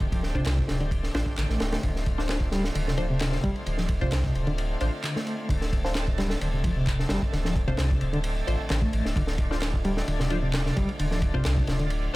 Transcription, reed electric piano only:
0.00 0.06 D3 medium
0.12 0.21 F3 medium
0.35 0.80 C3 medium
0.81 0.86 D3 medium
1.37 1.48 D3 medium
1.49 1.82 A3 medium
1.83 1.89 D3 medium
2.52 2.63 G3 medium
2.75 2.81 D3 medium
2.87 2.97 C3 medium
2.98 3.03 F3 medium
3.10 3.43 C3 medium
3.44 3.55 G3 medium
3.67 3.72 D3 medium
3.78 3.87 F3 medium
4.01 4.46 C3 medium
4.47 4.52 D3 loud
5.04 5.15 D3 medium
5.16 5.49 A3 medium
5.50 5.55 D3 medium
6.18 6.30 G3 loud
6.41 6.47 D3 medium
6.53 6.63 C3 medium
6.64 6.70 F3 medium
6.76 7.09 C3 medium
7.10 7.21 G3 medium
7.33 7.38 D3 medium
7.45 7.53 F3 medium
7.67 8.12 C3 medium
8.13 8.18 D3 loud
8.70 8.81 D3 medium
8.82 9.15 A3 medium
9.16 9.22 D3 medium
9.85 9.96 G3 medium
10.08 10.13 D3 medium
10.20 10.30 C3 medium
10.31 10.36 F3 medium
10.43 10.75 C3 medium
10.77 10.88 G3 medium
10.99 11.05 D3 medium
11.11 11.20 F3 medium
11.34 11.79 C3 loud
11.80 11.85 D3 loud

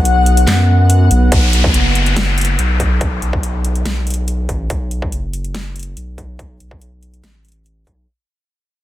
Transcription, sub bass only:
0.00 0.46 B1 loud
0.47 1.09 F#2 loud
1.11 1.30 B1 loud
1.32 1.73 B1 loud
1.74 2.57 F#1 loud
2.59 3.21 B1 medium
3.22 3.84 B1 medium
3.86 4.47 B1 medium
4.49 4.68 A1 loud
4.70 5.11 B1 loud
5.12 5.95 F#1 medium
5.97 6.59 B1 medium
6.60 7.22 B1 medium
7.24 7.85 A1 medium
7.87 8.07 B1 medium

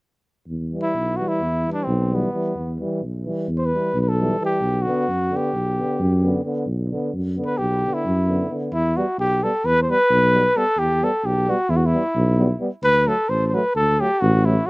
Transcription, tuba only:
0.47 0.73 E2 medium
0.94 1.20 B1 medium
1.40 1.66 E2 medium
1.87 2.24 B1 medium
2.55 2.80 E2 medium
3.02 3.27 B1 medium
3.48 3.73 E2 medium
3.94 4.31 B1 loud
4.60 4.86 B1 medium
5.07 5.33 F#2 medium
5.53 5.79 B1 medium
5.99 6.36 F#2 loud
6.66 6.91 B1 medium
7.13 7.38 F#2 medium
7.59 7.84 B1 medium
8.05 8.41 F#2 medium
8.71 8.97 E2 medium
9.17 9.43 B1 medium
9.64 9.90 E2 medium
10.10 10.47 B1 loud
10.77 11.02 E2 medium
11.24 11.49 B1 medium
11.69 11.94 E2 medium
12.15 12.52 B1 loud
12.82 13.08 D2 medium
13.28 13.54 A1 medium
13.75 14.00 D2 medium
14.22 14.59 A1 loud

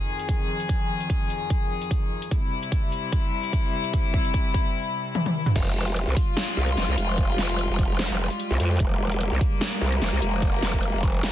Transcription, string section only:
0.00 2.28 F2 medium
0.00 2.28 D#3 medium
0.00 2.28 G#4 medium
2.31 5.52 C3 medium
2.31 5.52 G3 medium
2.31 5.52 E4 medium
5.56 11.31 G3 medium
5.56 11.31 G#3 medium
5.56 8.79 F4 medium
8.80 11.31 A#3 medium

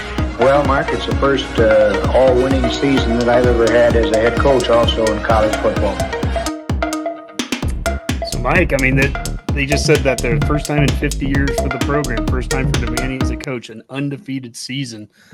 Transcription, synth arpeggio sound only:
0.18 0.24 D#4 medium
0.55 0.59 D#4 medium
0.88 0.94 A#4 loud
1.24 1.29 D#4 medium
1.58 1.63 D#4 medium
1.94 1.98 A#4 medium
2.28 2.33 D#4 medium
2.64 2.68 D#4 medium
2.97 3.03 A#4 loud
3.34 3.38 D#4 medium
3.67 3.73 D#4 medium
4.03 4.08 A#4 loud
4.37 4.42 D#4 medium
4.73 4.77 D#4 medium
5.07 5.12 A#4 loud
5.43 5.47 D#4 medium
5.76 5.82 D#4 medium
6.13 6.17 A#4 loud
6.46 6.52 D#4 medium
6.82 6.87 D#4 medium
6.93 7.01 D#4 medium
11.48 11.52 A#4 loud
11.81 11.87 D#4 medium
12.17 12.22 D#4 medium
12.51 12.56 A#4 loud
12.87 12.92 D#4 medium
13.21 13.26 D#4 medium

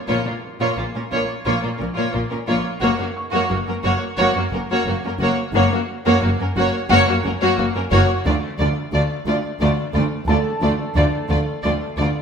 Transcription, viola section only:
0.10 0.25 A#3 soft
0.26 0.33 A#3 soft
0.61 0.77 A#3 soft
0.80 0.86 A#3 soft
0.96 1.03 A#3 soft
1.13 1.29 A#3 soft
1.47 1.62 A#3 medium
1.64 1.71 A#3 soft
1.82 1.88 A#3 soft
1.97 2.13 A#3 soft
2.14 2.21 A#3 soft
2.31 2.38 A#3 soft
2.48 2.64 A#3 soft
2.82 2.98 A#3 medium
2.99 3.06 A#3 soft
3.33 3.49 A#3 medium
3.51 3.58 A#3 soft
3.68 3.75 A#3 soft
3.85 4.01 A#3 medium
4.19 4.35 A#3 medium
4.37 4.43 A#3 soft
4.54 4.61 A#3 soft
4.71 4.86 A#3 medium
4.87 4.94 A#3 soft
5.05 5.12 A#3 soft
5.22 5.37 A#3 medium
5.54 5.70 A#3 medium
5.72 5.78 A#3 soft
6.06 6.22 A#3 medium
6.23 6.30 A#3 soft
6.41 6.47 A#3 soft
6.58 6.73 A#3 medium
6.91 7.06 A#3 medium
7.08 7.15 A#3 medium
7.25 7.32 A#3 medium
7.42 7.57 A#3 medium
7.58 7.65 A#3 medium
7.75 7.81 A#3 medium
7.92 8.08 A#3 medium
8.26 8.34 A3 medium
8.60 8.68 A3 medium
8.95 9.03 A3 medium
9.27 9.35 A3 soft
9.62 9.70 A3 medium
9.96 10.04 A3 medium
10.29 10.37 A3 medium
10.63 10.71 A3 medium
10.97 11.05 A3 medium
11.31 11.39 A3 soft
11.64 11.72 A3 medium
11.98 12.06 A3 soft

